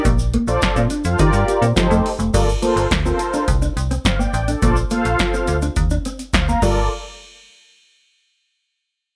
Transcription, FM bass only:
\new Staff \with { instrumentName = "FM bass" } { \clef bass \time 4/4 \key g \minor \tempo 4 = 105 bes,,8. bes,,16 bes,16 bes,16 r16 f,16 ees16 g,16 r16 bes,16 f16 f,16 r16 f,,16 | g,,8 r16 g,,16 d,8 r8 c,8 c,8 g,,8 a,,8 | bes,,8 r16 bes,,16 r8 d,8 ees,8 r8 d,8 g,,8 | r1 | }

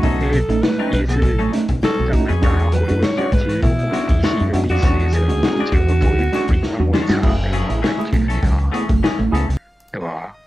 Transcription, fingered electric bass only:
\new Staff \with { instrumentName = "Fingered electric bass" } { \clef bass \time 4/4 \key fis \minor \tempo 4 = 100 b,,8. a,,16 r8 b,,8 a,,8 r16 b,,16 r16 b,,16 r16 eis,16 | e,8. fis,16 r8 gis,8 b,8 r16 e,16 r16 fis,16 fis,16 eis,16 | e,8. d,16 r8 e,8 d,8 r16 e,16 r16 e,16 r16 g,16 | fis,,8. a,,16 r8 b,,8 cis,8 r16 fis,,16 r16 a,,16 cis,16 bis,,16 | }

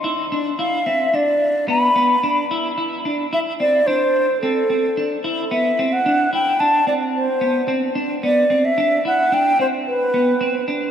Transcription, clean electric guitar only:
\new Staff \with { instrumentName = "Clean electric guitar" } { \time 5/4 \key a \minor \tempo 4 = 110 e'8 d'8 e'8 c'8 d'4 b8 b8 d'8 e'8 | e'8 d'8 e'8 c'8 d'4 c'8 c'8 d'8 e'8 | \key c \lydian b8 c'8 d'8 e'8 d'8 c'4 b8 c'8 d'8 | b8 c'8 d'8 e'8 d'8 c'4 b8 c'8 d'8 | }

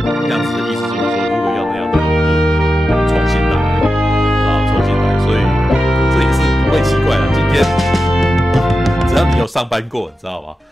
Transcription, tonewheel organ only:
\new Staff \with { instrumentName = "Tonewheel organ" } { \time 6/8 \key ees \lydian \tempo 4. = 64 << { <d' f' bes'>2 r4 | <ees g bes g'>2. | <ees aes c' aes'>4. <d g b f'>4. | <e g c' f' g'>2. |
<f a c' a'>2. | } \\ { <d f bes>8 r2 r8 | r2. | r2. | r2. |
r2. | } >> }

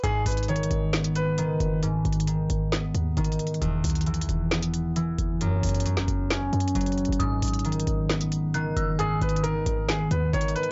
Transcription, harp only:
\new Staff \with { instrumentName = "Harp" } { \clef bass \time 4/4 \key gis \minor \tempo 4 = 134 gis,4 dis4 b4 dis4 | gis,4 dis4 b4 dis4 | e,4 e4 b4 e4 | fis,4 fis4 cis'4 fis4 |
gis,4 dis4 b4 dis4 | gis,4 dis4 b4 dis4 | }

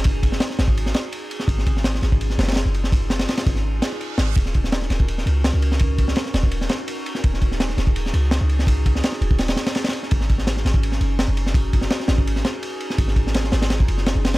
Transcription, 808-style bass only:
\new Staff \with { instrumentName = "808-style bass" } { \clef bass \time 4/4 \key aes \dorian \tempo 4 = 167 ges,,4 r8 aes,,4 r4. | aes,,4. aes,,4 ges,,8. ges,,8.~ | ges,,4 r8 aes,,4 r4 aes,,8 | ees,,4. ees,,4 des,8. des,8.~ |
des,4 r8 ees,,4 r4. | ees,,4. ees,,4 des,8. des,8.~ | des,4 r8 ees,,4 r4. | aes,,4. aes,,4 ges,,8. ges,,8.~ |
ges,,4 r8 aes,,4 r4. | aes,,4. aes,,4 ges,,8. ges,,8. | }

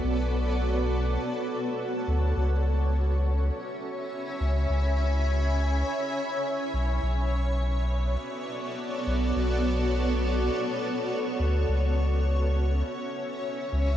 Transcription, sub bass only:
\new Staff \with { instrumentName = "Sub bass" } { \clef bass \time 4/4 \key b \dorian \tempo 4 = 103 b,,2 r4. d,8 | cis,2 r4. cis,8 | cis,2 r4. b,,8 | b,,2 r4. b,,8 |
b,,2 r4. d,8 | cis,2 r4. cis,8 | }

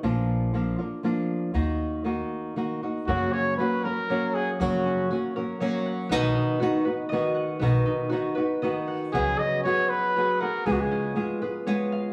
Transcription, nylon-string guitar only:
\new Staff \with { instrumentName = "Nylon-string guitar" } { \time 3/4 \key ees \minor \tempo 4 = 119 <bes, f bes d' f'>4 <f bes d' f'>8 <bes d' f'>8 <f bes d' f'>4 | <ees bes ees' ges'>4 <ees bes ees' ges'>4 <ees bes ees' ges'>8 <bes ees' ges'>8 | \key fis \major <fis, cis fis ais cis' fis'>4 <fis ais cis' fis'>8 <fis ais cis' fis'>8 <fis ais cis' fis'>4 | <fis, cis fis ais cis' fis'>4 <fis ais cis' fis'>8 <fis ais cis' fis'>8 <fis ais cis' fis'>4 |
<b, dis b dis' fis'>4 <dis b dis' fis'>8 <b dis' fis'>8 <dis b dis' fis'>4 | <b, dis b dis' fis'>4 <dis b dis' fis'>8 <b dis' fis'>8 <dis b dis' fis'>4 | <cis fis b fis' gis'>4 <fis b fis' gis'>4 <fis b fis' gis'>8 <b fis' gis'>8 | <cis gis b eis' gis'>4 <gis b eis' gis'>8 <b eis' gis'>8 <gis b eis' gis'>4 | }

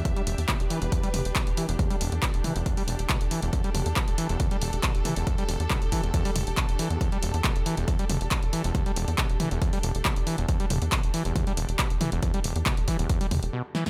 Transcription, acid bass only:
\new Staff \with { instrumentName = "Acid bass" } { \clef bass \time 4/4 \key e \minor \tempo 4 = 138 e,16 g16 e,,16 r16 b,16 r16 e16 e,16 e,16 g16 e,,16 r16 b,16 r16 e16 e,16 | e,16 g16 e,,16 r16 b,16 r16 e16 e,16 e,16 g16 e,,16 r16 b,16 r16 e16 e,16 | e,16 g16 e,,16 r16 b,16 r16 e16 e,16 e,16 g16 e,,16 r16 b,16 r16 e16 e,16 | e,16 g16 e,,16 r16 b,16 r16 e16 e,16 e,16 g16 e,,16 r16 b,16 r16 e16 e,16 |
e,16 g16 e,,16 r16 b,16 r16 e16 e,16 e,16 g16 e,,16 r16 b,16 r16 e16 e,16 | e,16 g16 e,,16 r16 b,16 r16 e16 e,16 e,16 g16 e,,16 r16 b,16 r16 e16 e,16 | e,16 g16 e,,16 r16 b,16 r16 e16 e,16 e,16 g16 e,,16 r16 b,16 r16 e16 e,16 | e,16 g16 e,,16 r16 b,16 r16 e16 e,16 e,16 g16 e,,16 r16 b,16 r16 e16 e,16 | }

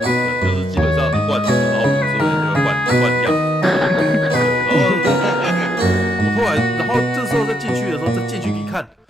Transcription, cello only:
\new Staff \with { instrumentName = "Cello" } { \clef bass \time 4/4 \key cis \dorian \tempo 4 = 83 b,8 fis,8 dis,8 gis,8 b,8 cis8 dis8 cis8 | \key fis \major b,8 dis8 fis8 dis8 b,8 b8 cis8 eis8 | fis,8 gis,8 ais,8 b,8 cis8 b,8 ais,8 gis,8 | }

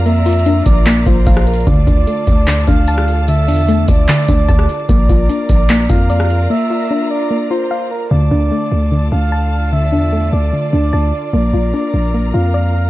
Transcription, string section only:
\new Staff \with { instrumentName = "String section" } { \time 4/4 \key d \minor \tempo 4 = 149 << { <bes' bes''>1 | <a' a''>1~ | <a' a''>1 | <bes' bes''>1~ |
<bes' bes''>1 | <a' a''>1~ | <a' a''>1 | <bes' bes''>1 | } \\ { <f' d''>1~ | <f' d''>1~ | <f' d''>1 | <f' d''>1~ |
<f' d''>1 | <f' d''>1~ | <f' d''>1~ | <f' d''>1 | } >> }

